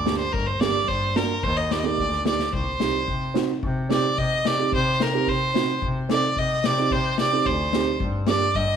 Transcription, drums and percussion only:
0.07 snare
0.34 kick
0.61 snare
0.89 kick
1.16 snare
1.43 kick
1.71 snare
1.98 kick
2.12 snare
2.26 snare
2.39 snare
2.53 kick
2.80 snare
3.08 kick
3.35 snare
3.63 kick
3.91 snare
4.18 kick
4.45 snare
4.72 kick
5.00 snare
5.27 kick
5.55 snare
5.82 kick
6.10 snare
6.37 kick
6.64 snare
6.91 kick
7.18 snare
7.46 kick
7.73 snare
8.00 kick
8.27 snare
8.55 kick

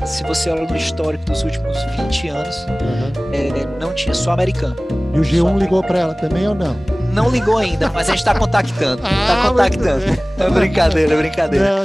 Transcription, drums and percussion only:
0.00 kick
0.34 hi-hat pedal, ride
0.57 ride
0.69 kick, ride
1.04 hi-hat pedal, ride
1.27 kick, ride
1.75 hi-hat pedal, ride
1.87 snare
1.97 snare, ride
2.10 kick, ride
2.45 hi-hat pedal, ride
2.67 ride
2.79 kick, ride
3.14 hi-hat pedal, ride
3.37 ride
3.50 kick, ride
3.85 hi-hat pedal, ride
4.07 kick, ride
4.54 hi-hat pedal, ride
4.77 ride
4.89 kick, ride
5.25 hi-hat pedal, ride
5.48 ride
5.60 kick, ride
5.95 hi-hat pedal, ride
6.18 ride
6.30 kick, ride
6.65 hi-hat pedal, ride
6.88 kick, ride
7.23 snare
7.35 hi-hat pedal, ride
7.58 ride
7.70 kick, ride
8.04 hi-hat pedal, ride
8.27 ride
8.40 kick, ride
8.63 snare
8.75 hi-hat pedal, ride
8.98 ride
9.10 kick, ride
9.45 hi-hat pedal, ride
9.67 kick, ride
10.02 ride
10.14 hi-hat pedal, ride
10.37 snare
10.49 kick, ride
10.84 kick, hi-hat pedal, ride
11.07 snare, ride
11.55 kick, hi-hat pedal, ride

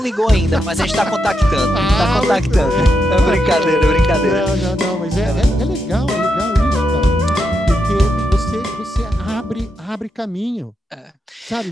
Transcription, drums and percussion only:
0.29 kick, closed hi-hat
0.47 cross-stick
0.61 closed hi-hat
0.76 closed hi-hat
0.94 cross-stick, closed hi-hat
1.09 closed hi-hat
1.25 closed hi-hat
1.41 kick, closed hi-hat
1.58 closed hi-hat
1.89 kick, closed hi-hat
2.05 closed hi-hat
2.21 cross-stick, closed hi-hat
2.38 closed hi-hat
2.53 kick, closed hi-hat
2.70 closed hi-hat
2.86 kick, closed hi-hat
3.01 closed hi-hat
3.18 kick, closed hi-hat
3.34 closed hi-hat
3.51 cross-stick, closed hi-hat
3.66 closed hi-hat
3.82 kick, closed hi-hat
3.98 kick, closed hi-hat
4.14 closed hi-hat
4.46 closed hi-hat
4.63 closed hi-hat
4.79 cross-stick, closed hi-hat
5.11 closed hi-hat
5.28 closed hi-hat
5.43 kick, closed hi-hat
5.59 closed hi-hat
5.75 closed hi-hat
5.91 closed hi-hat
6.08 cross-stick, closed hi-hat
6.23 closed hi-hat
6.40 closed hi-hat
6.55 kick, closed hi-hat
6.72 closed hi-hat
6.88 closed hi-hat
7.03 kick, closed hi-hat
7.19 closed hi-hat
7.35 cross-stick, closed hi-hat
7.53 closed hi-hat
7.68 kick, closed hi-hat
7.85 closed hi-hat
8.00 kick, closed hi-hat
8.18 cross-stick
8.32 kick, closed hi-hat
8.47 closed hi-hat
8.64 cross-stick, closed hi-hat
8.96 kick, closed hi-hat
9.12 kick, closed hi-hat
9.28 closed hi-hat
9.59 kick, closed hi-hat
9.75 closed hi-hat
9.91 cross-stick, closed hi-hat
10.08 closed hi-hat
10.23 open hi-hat
10.40 closed hi-hat

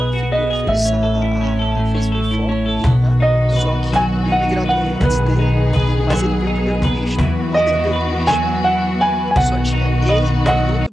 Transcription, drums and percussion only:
2.84 cajon bass
3.20 cajon slap
3.56 cajon slap
3.93 cajon slap
4.28 cajon slap
4.64 cajon slap
5.01 cajon bass
5.37 cajon slap
5.73 cajon bass
6.10 cajon slap
6.46 cajon slap
6.82 cajon bass
7.19 cajon bass
7.55 cajon slap
7.91 cajon slap
8.28 cajon slap
8.64 cajon slap
9.00 cajon slap
9.36 cajon bass
9.73 cajon slap
10.09 cajon slap
10.46 cajon slap
10.81 cajon slap

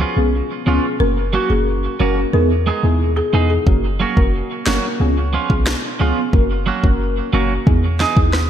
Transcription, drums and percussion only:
3.67 kick
4.17 kick
4.66 finger snap, snare
5.50 kick
5.67 finger snap, cross-stick, snare
6.33 kick
6.84 kick
7.67 kick
8.00 snare
8.17 kick
8.33 cross-stick, snare

